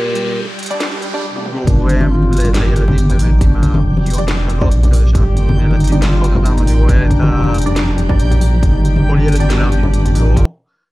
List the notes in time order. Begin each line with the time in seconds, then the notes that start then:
Already playing: G3 G4 D5 G5, riser
0.15 closed hi-hat
0.59 closed hi-hat
0.63 closed hi-hat
0.66 closed hi-hat
0.70 G3 D4 D5
0.80 snare, closed hi-hat, swell
1.02 closed hi-hat
1.14 G3 D4 D5
1.36 high tom
1.46 mid tom
1.58 mid tom
1.67 G1 D4 G4 D5 G5 D6, kick, closed hi-hat
1.89 closed hi-hat
2.01 high conga, low conga
2.11 F4
2.22 high conga
2.33 closed hi-hat
2.37 closed hi-hat
2.40 closed hi-hat
2.44 G3 D4 D5, closed hi-hat
2.54 G4, snare, closed hi-hat
2.66 high conga
2.76 closed hi-hat
2.88 low conga
2.98 closed hi-hat
3.09 closed hi-hat, low conga
3.19 A1 D#4, open hi-hat
3.31 high conga
3.41 G1 D4, kick, closed hi-hat
3.63 kick, closed hi-hat
3.74 high conga, low conga
3.84 F1
3.97 high conga
4.06 closed hi-hat
4.10 closed hi-hat
4.13 closed hi-hat
4.18 G3 D4 D5, closed hi-hat
4.28 snare, closed hi-hat
4.50 closed hi-hat
4.61 G3 D4 D5, kick, low conga
4.71 A#1, closed hi-hat
4.83 closed hi-hat, low conga
4.93 open hi-hat
5.15 G1 G4 A#5, kick, closed hi-hat
5.37 closed hi-hat
5.49 high conga, low conga
5.59 D#4
5.71 high conga
5.80 closed hi-hat
5.84 closed hi-hat
5.87 closed hi-hat
5.92 G3 D4 D5, closed hi-hat
6.02 F4, snare, closed hi-hat
6.15 high conga
6.24 closed hi-hat
6.35 low conga
6.46 D#4, closed hi-hat
6.57 closed hi-hat, low conga
6.67 A1, open hi-hat
6.79 high conga
6.89 G1 D4, kick, closed hi-hat
7.11 kick, closed hi-hat
7.22 high conga, low conga
7.32 F1
7.44 high conga
7.54 closed hi-hat
7.58 closed hi-hat
7.62 closed hi-hat
7.66 G3 D4 D5, closed hi-hat
7.76 D4, snare, closed hi-hat
7.98 closed hi-hat
8.09 G3 D4 D5, kick, low conga
8.19 A#1, closed hi-hat
8.31 closed hi-hat, low conga
8.41 open hi-hat
8.63 G1 D#4 D6, kick, closed hi-hat
8.85 closed hi-hat
8.96 high conga, low conga
9.06 D4
9.17 high conga
9.28 closed hi-hat
9.32 closed hi-hat
9.36 closed hi-hat
9.40 G3 D4 D5, closed hi-hat
9.50 D4, snare, closed hi-hat
9.61 high conga
9.72 closed hi-hat
9.83 low conga
9.94 closed hi-hat
10.05 closed hi-hat, low conga
10.15 A1 D#4, open hi-hat
10.26 high conga
10.37 G1 F4, kick, closed hi-hat